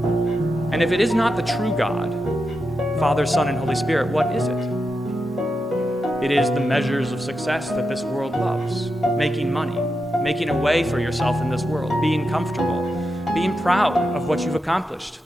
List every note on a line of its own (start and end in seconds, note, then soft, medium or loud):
0.00 0.71 A#1 medium
0.00 0.72 A#2 medium
0.00 1.47 D#4 medium
0.00 1.47 F#4 medium
0.00 1.46 A#4 medium
0.39 0.73 D#3 soft
0.73 2.21 A#1 medium
0.73 2.21 A#2 medium
1.10 1.29 A#5 medium
1.29 1.48 F#5 medium
1.48 2.22 D4 soft
1.48 1.68 F5 medium
1.70 1.87 D5 medium
1.88 2.24 F3 medium
1.88 2.22 D5 medium
2.24 4.32 D#2 medium
2.24 3.28 F#4 soft
2.24 2.75 A#4 medium
2.61 3.65 A#2 soft
2.79 2.95 C#5 medium
2.95 4.32 D#3 soft
2.95 3.33 D#5 medium
3.31 4.00 F#3 soft
3.31 3.69 F5 medium
3.67 4.35 A#2 soft
3.67 4.21 F#5 medium
4.01 4.35 F#3 soft
4.20 4.36 F5 medium
4.37 6.34 B2 medium
4.37 5.36 G#4 medium
4.37 5.02 D#5 medium
4.71 5.70 F#3 soft
5.05 6.33 G#3 medium
5.38 6.03 D#4 soft
5.38 5.72 C#5 medium
5.71 6.35 F#3 soft
5.71 6.05 B4 medium
6.03 6.37 D#4 medium
6.03 6.38 F#5 medium
6.37 8.32 B2 medium
6.37 7.66 B4 medium
6.37 7.65 F5 medium
6.73 7.68 G#3 medium
7.04 8.32 B3 soft
7.38 8.01 D#4 medium
7.68 8.34 G#3 soft
7.68 8.37 D#5 medium
8.03 8.35 D#4 soft
8.33 9.03 A#2 medium
8.33 9.01 A#4 medium
8.33 8.99 F#5 medium
8.70 9.04 F#3 soft
9.03 10.46 A#2 medium
9.03 9.75 D5 medium
9.03 9.72 F5 medium
9.42 10.47 F3 soft
9.76 10.48 D4 soft
9.76 10.14 D5 medium
10.13 10.48 F4 soft
10.13 10.50 F5 medium
10.49 12.56 D#2 medium
10.49 11.53 C#5 medium
10.49 11.23 F#5 medium
10.86 11.90 A#2 soft
11.20 12.56 D#3 soft
11.20 11.93 G#5 medium
11.56 12.23 F#3 soft
11.90 12.58 A#2 soft
11.90 12.62 A#5 medium
12.25 12.59 F#3 medium
12.59 14.58 F2 medium
12.59 13.59 B4 medium
12.59 13.25 G#5 medium
12.95 13.95 F3 soft
13.27 14.58 G#3 soft
13.27 13.98 G#5 loud
13.64 14.29 B3 medium
13.95 14.58 F3 medium
13.95 14.43 F5 medium
14.30 14.58 B3 medium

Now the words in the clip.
And if it is not the true God, Father, Son, and Holy Spirit, what is it? It is the measures of success that this world loves making money, making a way for yourself in this world, being comfortable, being proud of what you've accomplished.